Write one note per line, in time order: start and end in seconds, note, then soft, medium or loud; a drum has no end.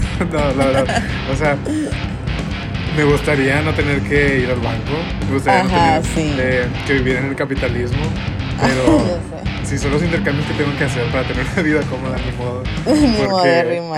0.02 0.14 C1 medium
0.02 0.13 C2 loud
0.02 0.13 G2 loud
0.02 kick loud
0.02 china medium
0.14 0.37 C1 medium
0.14 0.33 C2 medium
0.14 0.34 G2 medium
0.14 kick medium
0.37 0.50 D#1 medium
0.37 0.49 D#2 loud
0.37 0.49 A#2 loud
0.37 kick loud
0.49 0.61 C1 medium
0.49 0.60 C2 medium
0.49 0.61 G2 medium
0.49 snare loud
0.49 china medium
0.61 0.73 C1 loud
0.61 0.72 C2 medium
0.61 0.73 G2 loud
0.61 kick loud
0.73 0.85 C1 medium
0.73 0.85 C2 medium
0.73 0.86 G2 medium
0.73 kick medium
0.86 0.96 F1 loud
0.86 0.97 F2 loud
0.86 0.97 C3 loud
0.86 kick medium
0.97 1.08 C1 medium
0.97 1.08 C2 medium
0.97 1.08 G2 medium
0.97 kick loud
0.97 china medium
1.09 1.31 C1 loud
1.09 1.32 C2 medium
1.09 1.32 G2 loud
1.09 1.32 C3 loud
1.09 kick medium
1.33 1.43 C1 medium
1.33 1.44 C2 medium
1.33 1.44 G2 medium
1.33 kick loud
1.44 1.66 C1 medium
1.44 1.64 C2 medium
1.44 1.64 G2 medium
1.44 snare loud
1.44 china medium
1.91 2.03 C1 loud
1.91 2.02 C2 medium
1.91 2.03 G2 loud
1.91 kick loud
1.91 china medium
2.04 2.26 C1 medium
2.04 2.23 C2 medium
2.04 2.23 G2 medium
2.04 kick medium
2.27 2.39 D#1 loud
2.27 2.38 D#2 loud
2.27 2.39 A#2 loud
2.27 kick loud
2.39 2.50 C1 medium
2.39 2.49 C2 medium
2.39 2.50 G2 medium
2.39 snare loud
2.39 china medium
2.51 2.62 C1 loud
2.51 2.62 C2 medium
2.51 2.62 G2 loud
2.51 kick loud
2.63 2.74 C1 medium
2.63 2.74 C2 medium
2.63 2.75 G2 medium
2.63 kick medium
2.74 2.86 F1 medium
2.74 2.86 F2 medium
2.74 2.86 C3 loud
2.74 kick medium
2.86 3.08 D1 loud
2.86 3.09 D2 medium
2.86 3.09 A2 medium
2.86 3.10 D3 medium
2.86 kick loud
2.86 china medium
3.09 3.21 C1 medium
3.09 3.21 C2 medium
3.09 3.21 G2 loud
3.09 kick loud
3.21 3.33 F1 loud
3.21 3.33 F2 medium
3.21 3.33 C3 loud
3.33 3.45 C1 loud
3.33 3.44 C2 medium
3.33 3.45 G2 loud
3.33 snare medium
3.45 3.57 D#1 medium
3.45 3.56 D#2 medium
3.45 3.56 A#2 medium
3.45 high tom medium
3.56 3.69 F1 medium
3.56 3.68 F2 medium
3.56 3.68 C3 loud
3.56 mid tom loud
3.68 3.80 G1 medium
3.68 3.79 G2 loud
3.68 3.80 D3 medium
3.68 floor tom medium
3.80 3.92 C1 loud
3.80 3.91 C2 loud
3.80 3.91 G2 loud
3.80 kick loud
3.80 crash loud
3.80 china medium
3.92 4.15 C1 medium
3.92 4.11 C2 medium
3.92 4.12 G2 medium
3.92 kick medium
4.16 4.27 D#1 medium
4.16 4.27 D#2 medium
4.16 4.27 A#2 loud
4.16 kick loud
4.28 4.40 C1 medium
4.28 4.39 C2 medium
4.28 4.39 G2 medium
4.28 snare loud
4.28 china medium
4.40 4.51 C1 loud
4.40 4.51 C2 loud
4.40 4.51 G2 medium
4.40 kick loud
4.51 4.62 C1 medium
4.51 4.62 C2 medium
4.51 4.62 G2 medium
4.51 kick medium
4.62 4.74 F1 loud
4.62 4.74 F2 loud
4.62 4.74 C3 medium
4.62 kick medium
4.74 4.86 C1 medium
4.74 4.85 C2 medium
4.74 4.85 G2 medium
4.74 kick medium
4.74 china medium
4.86 5.09 C1 loud
4.86 5.09 C2 medium
4.86 5.09 G2 loud
4.86 5.10 C3 loud
4.86 kick medium
5.10 5.21 C1 medium
5.10 5.21 C2 medium
5.10 5.22 G2 medium
5.10 kick medium
5.22 5.44 C1 medium
5.22 5.41 C2 medium
5.22 5.41 G2 medium
5.22 snare loud
5.22 china medium
5.69 5.80 C1 loud
5.69 5.80 C2 loud
5.69 5.80 G2 loud
5.69 kick loud
5.69 china medium
5.80 6.03 C1 medium
5.80 6.00 C2 medium
5.80 6.00 G2 medium
5.80 kick medium
6.04 6.15 D#1 medium
6.04 6.15 D#2 loud
6.04 6.16 A#2 loud
6.04 kick loud
6.16 6.27 C1 medium
6.16 6.26 C2 medium
6.16 6.27 G2 medium
6.16 snare loud
6.16 china medium
6.28 6.39 C1 loud
6.28 6.38 C2 medium
6.28 6.38 G2 medium
6.28 kick loud
6.39 6.51 C1 medium
6.39 6.50 C2 medium
6.39 6.51 G2 medium
6.39 kick medium
6.51 6.63 F1 loud
6.51 6.62 F2 medium
6.51 6.62 C3 loud
6.51 kick medium
6.63 6.74 C1 medium
6.63 6.73 C2 medium
6.63 6.73 G2 medium
6.63 kick loud
6.63 china medium
6.74 6.97 C1 medium
6.74 6.96 C2 medium
6.74 6.97 G2 loud
6.74 6.98 C3 loud
6.74 kick medium
6.97 7.09 C1 medium
6.97 7.08 C2 medium
6.97 7.08 G2 medium
6.97 kick loud
7.09 7.32 C1 medium
7.09 7.29 C2 medium
7.09 7.29 G2 medium
7.09 snare loud
7.09 china medium
7.55 7.68 C1 loud
7.55 7.67 C2 medium
7.55 7.67 G2 loud
7.55 kick loud
7.55 china medium
7.68 7.91 C1 medium
7.68 7.87 C2 medium
7.68 7.87 G2 medium
7.68 kick loud
7.91 8.03 D#1 loud
7.91 8.03 D#2 loud
7.91 8.03 A#2 loud
7.91 kick loud
8.04 8.15 C1 medium
8.04 8.15 C2 medium
8.04 8.15 G2 medium
8.04 snare loud
8.04 china medium
8.16 8.27 C1 medium
8.16 8.26 C2 loud
8.16 8.27 G2 loud
8.16 kick loud
8.27 8.39 C1 medium
8.27 8.39 C2 medium
8.27 8.39 G2 medium
8.27 kick medium
8.39 8.50 F1 medium
8.39 8.51 F2 loud
8.39 8.51 C3 loud
8.39 kick medium
8.51 8.62 C1 medium
8.51 8.62 C2 medium
8.51 8.62 G2 medium
8.51 kick medium
8.51 china medium
8.63 8.85 C1 loud
8.63 8.86 C2 loud
8.63 8.86 G2 loud
8.63 8.87 C3 loud
8.63 kick medium
8.87 8.98 C1 medium
8.87 8.98 C2 medium
8.87 8.98 G2 medium
8.87 kick loud
8.99 9.21 C1 medium
8.99 9.18 C2 medium
8.99 9.18 G2 medium
8.99 snare loud
8.99 china medium
9.46 9.57 C1 loud
9.46 9.57 C2 loud
9.46 9.57 G2 loud
9.46 kick loud
9.46 china medium
9.58 9.80 C1 medium
9.58 9.77 C2 medium
9.58 9.77 G2 medium
9.58 kick medium
9.81 9.92 D#1 loud
9.81 9.93 D#2 medium
9.81 9.93 A#2 loud
9.81 kick loud
9.93 10.04 C1 medium
9.93 10.05 C2 medium
9.93 10.05 G2 medium
9.93 snare loud
9.93 china medium
10.05 10.16 C1 loud
10.05 10.17 C2 medium
10.05 10.17 G2 loud
10.05 kick loud
10.17 10.28 C1 medium
10.17 10.29 C2 medium
10.17 10.29 G2 medium
10.17 kick medium
10.29 10.39 F1 loud
10.29 10.40 F2 medium
10.29 10.40 C3 loud
10.40 10.62 D1 loud
10.40 10.63 D2 medium
10.40 10.63 A2 medium
10.40 10.64 D3 medium
10.40 snare medium
10.53 snare medium
10.63 10.74 C1 medium
10.63 10.74 C2 medium
10.63 10.75 G2 loud
10.75 10.85 F1 medium
10.75 10.86 F2 medium
10.75 10.86 C3 loud
10.75 high tom medium
10.86 10.98 C1 loud
10.86 10.98 C2 medium
10.86 10.98 G2 medium
10.86 mid tom medium
10.98 11.09 D#1 medium
10.98 11.10 D#2 medium
10.98 11.10 A#2 loud
11.10 11.21 F1 medium
11.10 11.21 F2 medium
11.10 11.22 C3 loud
11.10 floor tom loud
11.22 11.33 G1 medium
11.22 11.33 G2 medium
11.22 11.34 D3 medium
11.22 floor tom medium
11.34 11.46 C1 medium
11.34 11.45 C2 loud
11.34 11.45 G2 loud
11.34 kick loud
11.34 crash loud
11.46 11.58 C1 medium
11.46 11.57 C2 medium
11.46 11.58 G2 medium
11.58 muted picked electric bass stroke soft
11.58 muted distorted electric guitar stroke medium
11.70 11.82 C1 medium
11.70 11.80 C2 medium
11.70 11.80 G2 medium
11.81 11.93 C1 medium
11.81 11.92 C2 medium
11.81 11.92 G2 medium
11.81 snare loud
11.81 open hi-hat soft
11.93 12.05 C1 medium
11.93 12.04 C2 medium
11.93 12.04 G2 medium
12.05 12.17 C1 medium
12.05 12.17 C2 medium
12.05 12.17 G2 medium
12.17 12.29 A#1 medium
12.17 12.29 A#2 loud
12.17 12.29 F3 medium
12.17 kick loud
12.29 12.41 C1 medium
12.29 12.39 C2 medium
12.29 12.40 G2 medium
12.29 open hi-hat medium
12.41 12.64 C1 medium
12.41 12.60 C2 medium
12.41 12.60 G2 medium
12.65 12.76 G#1 medium
12.65 12.76 G#2 medium
12.65 12.77 D#3 medium
12.65 kick loud
12.77 muted distorted electric guitar stroke medium
12.77 muted picked electric bass stroke soft
12.77 snare loud
12.77 open hi-hat medium
12.89 13.00 C1 medium
12.89 12.99 C2 medium
12.89 13.00 G2 medium
13.01 13.12 C1 medium
13.01 13.11 C2 medium
13.01 13.12 G2 loud
13.01 kick loud
13.12 13.24 D1 medium
13.12 13.23 D2 medium
13.12 13.24 A2 medium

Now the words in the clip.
no, la verdad. O sea, me gustaría no tener que ir al banco. Me gustaría no tener sí. eh, que vivir en el capitalismo. Pero si son los intercambios que tengo que hacer para tener una vida cómoda, ni modo. Ni Porque-